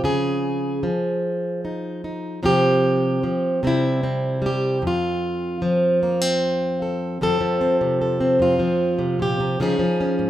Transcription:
steel-string acoustic guitar
Already playing: F3
0.04 C#3 G#4
0.83 F3
1.65 D#4
2.04 D#4
2.43 C3 F3 C4 G4
3.23 F3
3.63 C3 G3 C4
3.67 E4
4.03 C4
4.42 G3
4.46 G4
4.82 F2
4.87 F4
5.62 F3
6.03 A#3
6.21 C4
6.82 A4
7.21 F2 F3 C4 A4
7.41 F3
7.61 C4
7.81 C3
8.01 A4
8.21 C4
8.40 F2 F4
8.59 F3
8.99 C3
9.19 A#2 G4
9.40 C3
9.60 C#3 F3 C#4 D#4 G#4
9.79 F3
10.01 C#4
10.19 G#2

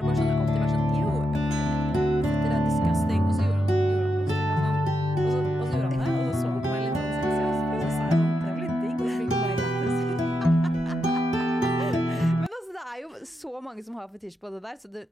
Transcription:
steel-string acoustic guitar
Already playing: D2 A2 D3 F#4
0.17 E4
0.47 D4
0.78 C4
1.07 D2
1.35 D4
1.51 E4
1.66 C4
1.94 D3 F#4
2.23 A2 D4
2.53 C4
2.81 E2
3.10 F#2
3.38 G2 D4
3.68 F#4
4.27 D3 A4
4.57 D3
4.86 G4
5.17 F#4
5.45 D4
5.73 C3
6.06 E4
6.33 B2
6.63 C3 G4
6.92 D2 D4
7.22 A3 F#4
7.81 D3 D4
8.11 E3 B3 E4
8.41 B3
8.68 B3
8.98 F#4
9.28 B2 G4
9.58 B4
9.86 B3
10.19 E4
10.45 E3
10.74 B4
11.03 B3 G4
11.33 A4
11.61 B2 G4
11.93 E4
12.20 E3

